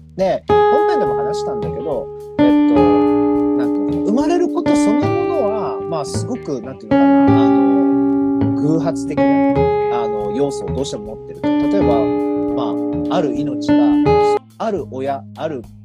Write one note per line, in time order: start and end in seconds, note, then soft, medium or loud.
0.49 1.17 E2 medium
0.49 2.75 G#4 medium
1.62 2.31 E2 medium
2.39 4.65 D4 medium
2.75 3.44 E2 medium
2.75 4.98 G#4 medium
3.88 4.57 E2 medium
4.66 4.99 D4 medium
5.02 5.70 A2 medium
5.02 7.27 G4 medium
6.14 6.83 A2 medium
6.91 9.16 C#4 medium
7.27 7.96 A2 medium
7.27 9.50 G4 medium
8.41 9.09 A2 medium
9.17 9.51 C#4 medium
9.55 10.23 E2 medium
9.55 11.81 G#4 medium
10.68 11.36 E2 medium
11.44 13.67 D4 medium
11.81 12.49 E2 medium
11.81 14.03 G#4 medium
12.93 13.61 E2 medium
13.69 14.02 D4 medium
14.06 14.37 E2 medium
14.06 14.37 G#4 medium